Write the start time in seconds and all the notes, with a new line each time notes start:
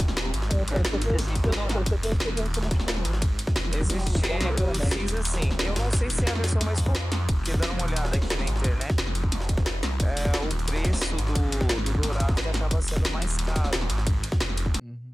Already playing: D#1
0.08 snare
0.17 D#1, snare, closed hi-hat, ride
0.25 snare
0.34 G#1, closed hi-hat, ride
0.42 snare
0.51 kick, closed hi-hat, ride
0.68 G#1, closed hi-hat, ride
0.76 kick, snare
0.85 snare, closed hi-hat, ride
0.93 snare
1.02 closed hi-hat, ride
1.10 kick
1.19 G#1, snare, closed hi-hat, ride
1.27 snare
1.35 kick, closed hi-hat, ride
1.44 kick, snare
1.52 snare, closed hi-hat, ride
1.69 snare, closed hi-hat, ride
1.86 kick, closed hi-hat, ride
2.03 closed hi-hat, open hi-hat
2.12 kick, snare
2.20 snare, closed hi-hat, ride
2.29 snare
2.37 D#1, closed hi-hat, ride
2.46 ride
2.54 closed hi-hat, ride
2.63 snare
2.71 kick, snare, closed hi-hat, ride
2.80 snare
2.88 D#1, snare, closed hi-hat, ride
2.96 snare
3.05 G#1, closed hi-hat, ride
3.13 snare
3.22 kick, closed hi-hat, ride
3.39 closed hi-hat, ride
3.47 kick, snare
3.56 F1, snare, closed hi-hat, ride
3.64 snare
3.73 closed hi-hat, ride
3.81 kick
3.90 snare, closed hi-hat, ride
3.98 snare
4.07 kick, closed hi-hat, ride
4.15 kick, snare
4.24 snare, closed hi-hat, ride
4.41 C2, snare, closed hi-hat, ride
4.57 F1, kick, closed hi-hat, ride
4.74 closed hi-hat, open hi-hat
4.83 kick, snare
4.91 snare, closed hi-hat, ride
5.00 snare
5.08 D#1, closed hi-hat, ride
5.17 ride
5.25 closed hi-hat, ride
5.34 snare
5.42 kick, snare, closed hi-hat, ride
5.51 snare
5.59 D#1, snare, closed hi-hat, ride
5.68 snare
5.76 G#1, snare, closed hi-hat, ride
5.85 snare
5.93 kick, snare, closed hi-hat, ride
6.10 D#1, closed hi-hat, ride
6.18 kick, snare
6.27 F2, snare, closed hi-hat, ride
6.35 snare
6.44 snare, closed hi-hat, ride
6.52 kick
6.61 snare, closed hi-hat, ride
6.78 kick, closed hi-hat, open hi-hat
6.86 kick
6.95 snare, closed hi-hat, ride
7.12 snare, closed hi-hat, ride
7.29 F1, kick, closed hi-hat, ride
7.46 closed hi-hat, open hi-hat
7.54 kick, snare
7.63 snare, closed hi-hat, ride
7.71 snare
7.79 D#1, closed hi-hat, ride
7.88 ride
7.96 closed hi-hat, ride
8.05 snare
8.13 kick, snare, closed hi-hat, ride
8.22 snare
8.30 D#1, snare, closed hi-hat, ride
8.39 snare
8.47 G#1, closed hi-hat, ride
8.56 snare
8.64 kick, closed hi-hat, ride
8.81 closed hi-hat, ride
8.90 kick, snare
8.98 F1, snare, closed hi-hat, ride
9.07 snare
9.15 closed hi-hat, ride
9.24 kick
9.32 snare, closed hi-hat, ride
9.41 snare
9.49 kick, closed hi-hat, ride
9.57 kick, snare
9.66 snare, closed hi-hat, ride
9.83 C2, snare, closed hi-hat, ride
10.00 F1, kick, closed hi-hat, ride
10.17 closed hi-hat, open hi-hat
10.25 kick, snare
10.34 snare, closed hi-hat, ride
10.42 snare
10.51 D#1, closed hi-hat, ride
10.59 ride
10.68 closed hi-hat, ride
10.76 snare
10.85 kick, snare, closed hi-hat, ride
10.93 snare
11.02 D#1, snare, closed hi-hat, ride
11.10 snare
11.18 G#1, closed hi-hat, ride
11.27 snare
11.35 kick, closed hi-hat, ride
11.52 G#1, closed hi-hat, ride
11.61 kick, snare
11.69 snare, closed hi-hat, ride
11.78 snare
11.86 closed hi-hat, ride
11.95 kick
12.03 G#1, snare, closed hi-hat, ride
12.12 snare
12.20 kick, closed hi-hat, ride
12.29 kick, snare
12.37 snare, closed hi-hat, ride
12.54 snare, closed hi-hat, ride
12.71 F1, kick, closed hi-hat, ride
12.88 closed hi-hat, open hi-hat
12.96 kick, snare
13.05 snare, closed hi-hat, ride
13.13 snare
13.22 D#1, closed hi-hat, ride
13.30 ride
13.39 closed hi-hat, ride
13.47 snare
13.56 kick, snare, closed hi-hat, ride
13.64 snare
13.73 D#1, snare, closed hi-hat, ride
13.81 snare
13.90 G#1, closed hi-hat, ride
13.98 snare
14.07 kick, closed hi-hat, ride
14.24 closed hi-hat, ride
14.32 kick, snare
14.40 F1, snare, closed hi-hat, ride
14.49 snare
14.57 closed hi-hat, ride
14.66 kick
14.74 snare, closed hi-hat, ride